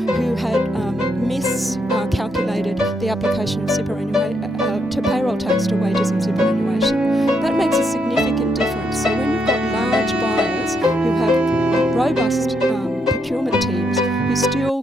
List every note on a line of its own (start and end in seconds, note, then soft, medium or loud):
0.00 0.11 A2 soft
0.00 0.11 D4 soft
0.00 0.11 E4 soft
0.00 2.76 E4 soft
0.00 0.11 F#4 soft
0.00 0.10 D5 soft
0.08 2.77 E2 soft
0.08 1.01 G3 medium
0.08 0.17 B4 soft
0.08 0.16 C5 soft
0.32 0.67 B4 soft
0.53 0.90 C4 soft
0.53 0.62 B4 soft
0.53 0.61 C5 soft
0.76 1.12 B2 soft
0.98 1.45 F#3 medium
0.98 1.35 C4 soft
0.98 1.07 B4 soft
0.98 1.07 C5 soft
1.21 1.58 B4 soft
1.43 2.34 G3 medium
1.43 1.80 C4 soft
1.43 1.53 B4 soft
1.43 1.52 C5 soft
1.66 1.89 B3 soft
1.89 2.26 C4 soft
1.89 1.98 B4 soft
1.89 1.98 C5 soft
2.12 2.48 E4 soft
2.34 2.80 F#3 medium
2.34 2.57 D4 soft
2.34 2.42 B4 soft
2.34 2.42 C5 soft
2.56 2.79 E4 soft
2.79 5.46 G2 soft
2.79 4.14 G3 medium
2.79 5.50 B3 medium
2.79 5.50 D4 medium
2.79 2.88 B4 soft
2.79 2.87 D5 soft
3.01 3.38 B4 soft
3.23 3.60 B3 soft
3.23 3.32 B4 soft
3.23 3.32 D5 soft
3.46 3.82 D3 soft
3.68 4.05 B3 soft
3.68 3.77 B4 soft
3.68 3.76 D5 soft
3.91 4.28 B4 soft
4.14 5.07 A3 medium
4.14 4.50 B3 soft
4.14 4.23 B4 soft
4.14 4.22 D5 soft
4.37 4.60 A3 soft
4.59 4.96 B3 soft
4.59 4.68 B4 soft
4.59 4.67 D5 soft
4.83 5.19 D4 soft
5.04 5.50 G3 medium
5.04 5.27 C4 soft
5.04 5.14 B4 soft
5.04 5.12 D5 soft
5.27 5.50 D4 soft
5.49 8.13 A2 medium
5.49 6.42 F#3 medium
5.49 8.17 C#4 medium
5.49 10.82 E4 medium
5.49 8.13 B4 medium
5.49 5.58 B4 soft
5.49 5.57 C#5 medium
5.70 6.07 A4 soft
5.93 6.29 B3 soft
5.93 6.03 B4 soft
5.93 6.02 C#5 soft
6.16 6.52 E3 soft
6.38 6.84 A3 medium
6.38 6.74 B3 soft
6.38 6.47 B4 soft
6.38 6.47 C#5 soft
6.59 6.96 A4 soft
6.81 7.18 B3 soft
6.81 7.29 C#4 medium
6.81 6.91 B4 soft
6.81 6.90 C#5 soft
7.04 7.27 A3 soft
7.25 7.62 B3 soft
7.25 8.17 E4 medium
7.25 7.35 B4 soft
7.25 7.35 C#5 soft
7.48 7.85 C#4 soft
7.71 7.94 B3 soft
7.71 7.81 B4 soft
7.71 7.79 C#5 soft
7.95 8.17 C#4 soft
8.16 10.79 D2 medium
8.16 8.60 D4 medium
8.16 10.83 D4 medium
8.16 8.25 A4 medium
8.16 10.83 A4 medium
8.16 8.25 E5 medium
8.39 8.74 A4 soft
8.60 8.96 A3 soft
8.60 10.83 F#4 loud
8.60 8.70 A4 soft
8.60 8.68 E5 soft
8.83 9.18 A2 soft
9.04 9.40 A3 soft
9.04 9.13 A4 medium
9.04 9.12 E5 soft
9.26 9.62 A4 soft
9.48 9.84 A3 soft
9.48 9.58 A4 medium
9.48 9.56 E5 medium
9.70 9.93 G3 soft
9.92 10.29 A3 soft
9.92 10.02 A4 medium
9.92 10.00 E5 soft
10.14 10.51 E4 soft
10.37 10.60 D4 soft
10.37 10.46 A4 medium
10.37 10.45 E5 soft
10.59 10.82 E4 soft
10.82 13.47 E2 medium
10.82 12.15 E4 loud
10.82 10.91 G4 medium
10.82 14.69 G4 medium
10.82 13.52 C5 medium
10.82 10.91 C5 medium
11.05 11.41 G4 soft
11.27 11.63 C4 soft
11.27 11.35 G4 medium
11.27 11.36 C5 soft
11.51 11.86 B2 soft
11.71 12.08 C4 medium
11.71 11.79 G4 medium
11.71 11.81 C5 soft
11.95 12.31 G4 soft
12.15 12.60 C4 medium
12.15 12.53 C4 soft
12.15 12.24 G4 medium
12.15 12.24 C5 medium
12.40 12.62 B3 soft
12.61 12.98 C4 soft
12.61 12.70 G4 medium
12.61 12.69 C5 medium
12.84 13.20 E4 soft
13.06 13.29 D4 soft
13.06 13.14 G4 medium
13.06 13.14 C5 medium
13.30 13.52 E4 soft
13.51 14.69 G2 medium
13.51 14.69 B3 loud
13.51 14.69 D4 medium
13.51 13.59 G4 medium
13.51 13.60 B4 medium
13.74 14.11 G4 soft
13.96 14.34 B3 soft
13.96 14.05 G4 medium
13.96 14.04 B4 soft
14.19 14.56 D3 soft
14.42 14.69 B3 soft
14.42 14.50 G4 soft
14.42 14.50 B4 soft
14.66 14.69 G4 soft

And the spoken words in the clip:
who had um, miscalculated uh, the application of superannuation uh, uh, to payroll tax to wages and superannuation. That makes a significant difference. So when you've got large buyers who have r- robust um, procurement teams who still